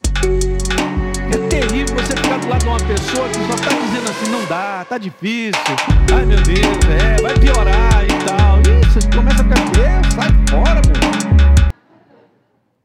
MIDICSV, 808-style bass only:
0, 0, Header, 1, 2, 480
1, 0, Start_track
1, 0, Tempo, 365854
1, 60, Time_signature, 4, 2, 24, 8
1, 15356, End_track
2, 0, Start_track
2, 0, Title_t, "808-style bass"
2, 0, Program_c, 0, 38
2, 56, Note_on_c, 0, 30, 95
2, 1006, Note_off_c, 0, 30, 0
2, 1262, Note_on_c, 0, 30, 79
2, 1729, Note_off_c, 0, 30, 0
2, 1977, Note_on_c, 0, 30, 94
2, 2926, Note_off_c, 0, 30, 0
2, 3320, Note_on_c, 0, 37, 96
2, 3887, Note_off_c, 0, 37, 0
2, 3897, Note_on_c, 0, 30, 98
2, 4846, Note_off_c, 0, 30, 0
2, 5099, Note_on_c, 0, 30, 82
2, 5567, Note_off_c, 0, 30, 0
2, 7739, Note_on_c, 0, 30, 95
2, 8687, Note_off_c, 0, 30, 0
2, 8938, Note_on_c, 0, 30, 83
2, 9407, Note_off_c, 0, 30, 0
2, 9659, Note_on_c, 0, 30, 97
2, 10607, Note_off_c, 0, 30, 0
2, 11000, Note_on_c, 0, 37, 98
2, 11567, Note_off_c, 0, 37, 0
2, 11581, Note_on_c, 0, 30, 98
2, 12528, Note_off_c, 0, 30, 0
2, 12780, Note_on_c, 0, 30, 79
2, 13247, Note_off_c, 0, 30, 0
2, 13500, Note_on_c, 0, 30, 98
2, 14447, Note_off_c, 0, 30, 0
2, 14840, Note_on_c, 0, 37, 100
2, 15172, Note_off_c, 0, 37, 0
2, 15180, Note_on_c, 0, 37, 82
2, 15356, Note_off_c, 0, 37, 0
2, 15356, End_track
0, 0, End_of_file